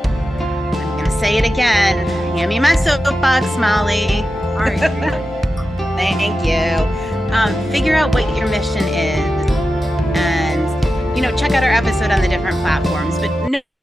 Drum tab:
CC |----------------|----------------|----------------|x---------------|
TB |----------------|----------------|----------------|x-x-x---x-x-x-x-|
SD |----o-------o---|----o-------o---|----o-------o---|----o-------o---|
FT |o-----o-o--o----|o-----o-o--o--o-|o-----o-o--o--o-|o-----o-o--o----|
BD |o-----o-o-------|o-------o-------|o-----o-o-------|o-------o-------|

CC |----------------|
TB |x-x-x---x-x-x-x-|
SD |----o-------o---|
FT |o-----o-o--o----|
BD |o-------o-------|